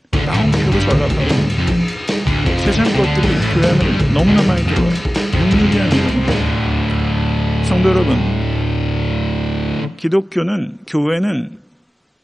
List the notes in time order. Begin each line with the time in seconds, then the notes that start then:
0.13 D1 D2 D3, kick, ride
0.22 muted picked electric bass stroke, muted distorted electric guitar stroke
0.32 A1 A2 A3, ride
0.42 D1 D2
0.52 snare, ride
0.61 D1 D2
0.71 G1 G2 G3, kick, ride
0.90 D1 D2, kick, ride
0.99 D1 D2
1.09 muted distorted electric guitar stroke, muted picked electric bass stroke, kick, ride
1.19 D1 D2 D3
1.27 muted distorted electric guitar stroke, snare, ride
1.33 muted picked electric bass stroke
1.37 D1 D2
1.50 ride
1.57 F1 F2 F3
1.67 kick, ride
1.88 ride
2.08 snare, ride
2.26 D1 D2 D3, kick, ride
2.45 F1 F2 F3, kick, ride
2.65 kick, ride
2.74 D1 D2 D3
2.84 muted distorted electric guitar stroke, muted picked electric bass stroke, snare, ride
2.94 C2 C3 C4
3.01 D2 D3 D4, ride
3.22 D1 D2 D3, kick, crash
3.31 muted picked electric bass stroke, muted distorted electric guitar stroke, snare
3.40 A1 A2 A3, ride
3.50 D1 D2
3.63 snare, ride
3.70 D1 D2
3.80 G1 G2 G3, kick, ride
3.98 D1 D2, kick, ride
4.08 D1 D2
4.17 muted distorted electric guitar stroke, muted picked electric bass stroke, kick, ride
4.27 D1 D2 D3
4.36 muted picked electric bass stroke, muted distorted electric guitar stroke, snare, ride
4.46 D1 D2
4.57 ride
4.64 F1 F2 F3
4.76 kick, ride
4.89 snare
4.95 ride
5.05 kick
5.14 snare, ride
5.32 F1 F2 F3, kick, ride
5.42 A1 A2 A3
5.51 D1 D2 D3, kick, ride
5.62 F1 F2 F3
5.71 D1 D2 D3, ride
5.88 F1, snare, ride
5.92 F2 F3
6.07 C2 C3, ride
6.12 C4
6.27 D1 D2 A2, snare, floor tom, crash
6.33 D3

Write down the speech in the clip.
다운표로 전락하고 있는가? 세상 것들이 교회 안으로 너무나 많이 들어와요. 능률이란 이름으로. 성도 여러분, 기독교는, 교회는